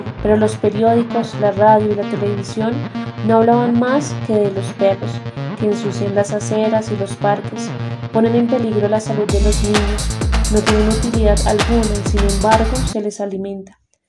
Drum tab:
CC |----------------|----------------|----------------|----------------|
HH |----------------|----------------|----------------|----------------|
TB |----------------|----------------|----------------|----------------|
CP |----------------|----------------|----------------|----------------|
BD |----------------|----------------|----------------|----------------|

CC |----------------|x---------------|----------------|
HH |----------------|x-oxx-oxx-oxx-ox|x-oxx-oxx-oxx-ox|
TB |----------------|x-xxxxxxxxxxxxxx|x-xxxxxxxxxxxxxx|
CP |----------------|----x----x--x---|----x----x--x---|
BD |----------------|o---o---o---o---|o---o---o---o---|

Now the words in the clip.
pero los periódicos, la radio y la televisión no hablaban más que de los perros, que ensucian las aceras y los parques, ponen en peligro la salud de los niños, no tienen utilidad alguna y sin embargo se les alimenta.